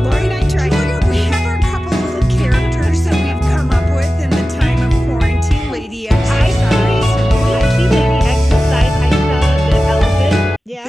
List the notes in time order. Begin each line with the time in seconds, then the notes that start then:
Already playing: A1 A2 D4 E4 F#4 A4
0.11 D4 E4 F#4 A4, kick, closed hi-hat
0.42 D2, kick, closed hi-hat
0.71 D4 E4 F#4 B4, snare, closed hi-hat
1.01 E2 B2 B3 E4 F#4 G#4, kick, closed hi-hat
1.17 closed hi-hat
1.32 G#4, closed hi-hat
1.62 F#4, kick, closed hi-hat
1.91 B3 E4 F#4 G#4, snare, closed hi-hat
2.07 closed hi-hat
2.22 B1, kick, closed hi-hat
2.37 snare
2.51 B3 E4 F#4 G#4, kick, closed hi-hat
2.81 E2, closed hi-hat
3.11 B3 E4 F#4 G#4, snare, closed hi-hat
3.41 D2 B2, closed hi-hat
3.57 closed hi-hat
3.71 E2 B3 E4 F#4 G#4, kick, closed hi-hat
4.02 closed hi-hat
4.31 B3 E4 F#4 G#4, snare, closed hi-hat
4.61 B1 E4, kick, closed hi-hat
4.76 snare
4.91 B3 E4 F#4 G#4, kick, closed hi-hat
5.21 E2 G#4, kick, closed hi-hat
5.51 kick, crash
6.10 A1 A2 C#3 E3 A3 B3 C#4 E4 F#4 A4 F#5, kick, crash
6.41 kick, hi-hat pedal, open hi-hat
6.56 A1
6.70 A3 B3 C#4 E4 A4, snare, hi-hat pedal, open hi-hat
7.01 A1 C#5, hi-hat pedal, open hi-hat
7.17 snare
7.30 A3 B3 C#4 E4 A4 E5, kick, hi-hat pedal, open hi-hat
7.61 B1 B4, kick, hi-hat pedal, open hi-hat
7.90 A3 B3 C#4 E4 A4, snare, hi-hat pedal, open hi-hat
8.21 C#2, kick, hi-hat pedal, open hi-hat
8.50 D2 A2 E3 A3 D4 E4 F#4 A4 A5, kick, hi-hat pedal, open hi-hat
8.81 kick, hi-hat pedal, open hi-hat
8.96 D2
9.11 A3 D4 E4 F#4 A4, snare, hi-hat pedal, open hi-hat
9.41 D2 C#5, hi-hat pedal, open hi-hat
9.57 snare
9.71 A3 D4 E4 F#4 A4, kick, hi-hat pedal, open hi-hat
10.00 F#2 G#4 D5 G#5, kick, hi-hat pedal, open hi-hat
10.31 A3 D4 E4 F#4 G#4 B4, snare, hi-hat pedal, open hi-hat